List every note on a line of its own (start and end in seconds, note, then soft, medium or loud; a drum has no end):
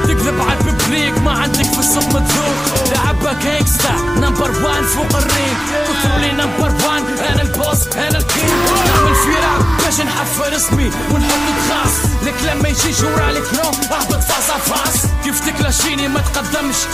0.00 0.44 D2 loud
0.00 3.94 D2 medium
0.00 0.22 G4 medium
0.20 0.50 F#4 medium
0.20 riq soft
0.20 darbuka tek medium
0.20 frame drum medium
0.48 1.58 D2 medium
0.48 0.80 D#4 medium
0.48 riq medium
0.48 darbuka dum medium
0.48 frame drum medium
0.76 1.05 D4 medium
0.76 riq soft
0.76 darbuka ka soft
1.05 1.36 D#4 medium
1.05 darbuka ka soft
1.33 3.32 D4 medium
1.33 darbuka ka soft
1.47 riq soft
1.61 2.71 D3 medium
1.61 riq medium
1.61 darbuka dum medium
1.61 frame drum medium
1.90 riq soft
1.90 darbuka tek medium
1.90 frame drum medium
2.04 riq soft
2.04 darbuka ka soft
2.19 riq soft
2.19 darbuka ka soft
2.32 riq soft
2.32 darbuka ka soft
2.46 riq soft
2.46 darbuka tek medium
2.46 frame drum medium
2.75 3.85 D2 medium
2.75 riq medium
2.75 darbuka dum medium
2.75 frame drum medium
3.04 darbuka ka soft
3.32 riq medium
3.46 riq medium
3.60 riq medium
3.75 riq medium
3.89 4.98 G1 medium
3.89 4.50 F4 medium
3.89 frame drum medium
3.89 darbuka dum medium
4.18 darbuka tek medium
4.18 frame drum medium
4.47 4.96 G4 loud
4.47 darbuka ka soft
4.75 darbuka tek medium
4.75 frame drum medium
4.97 5.05 F4 medium
5.03 5.29 G2 medium
5.03 5.61 D#4 medium
5.03 frame drum medium
5.03 darbuka dum medium
5.31 5.57 G2 medium
5.60 6.15 D4 medium
6.16 6.42 G1 medium
6.16 7.82 D4 medium
6.16 frame drum medium
6.16 darbuka dum medium
6.44 darbuka tek medium
6.44 frame drum medium
6.74 darbuka ka soft
7.01 darbuka tek medium
7.01 frame drum medium
7.29 8.39 D2 medium
7.29 frame drum medium
7.29 darbuka dum medium
8.43 9.53 G1 loud
8.43 8.89 F4 loud
8.43 frame drum medium
8.43 darbuka dum medium
8.72 darbuka tek medium
8.72 frame drum medium
8.88 9.33 G4 loud
9.01 darbuka ka soft
9.28 9.60 F4 medium
9.28 darbuka tek medium
9.28 frame drum medium
9.57 9.83 G2 medium
9.57 10.43 D#4 medium
9.57 frame drum medium
9.57 darbuka dum medium
9.86 10.12 G2 medium
10.71 10.97 G1 medium
10.71 12.38 D4 loud
10.71 frame drum medium
10.71 darbuka dum medium
11.00 darbuka tek medium
11.00 frame drum medium
11.29 darbuka ka soft
11.43 darbuka ka soft
11.56 darbuka tek medium
11.56 frame drum medium
11.84 12.38 D2 medium
11.84 frame drum medium
11.84 darbuka dum medium
12.14 darbuka ka soft
12.41 12.54 C2 medium
12.41 darbuka ka soft
12.56 12.69 A#1 medium
12.70 12.83 A1 medium
12.70 darbuka ka soft
12.84 12.97 G1 medium
12.84 darbuka ka soft
12.98 13.45 G1 medium
12.98 13.45 A4 loud
12.98 frame drum medium
12.98 darbuka dum medium
13.27 darbuka tek medium
13.27 frame drum medium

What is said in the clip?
تكذب على الببليك ما عندك في السوق متذوق لعبة جانكستا نمبر وان فوق الريم. كثرولي نمبر وان أنا البوس أنا الكينج. نعمل في راب باش نحفر اسمي ونحط تخاص. لك لما يجيش ورا الكرون أهبط فاس فاس كيف تكلاشيني ما تقدمش.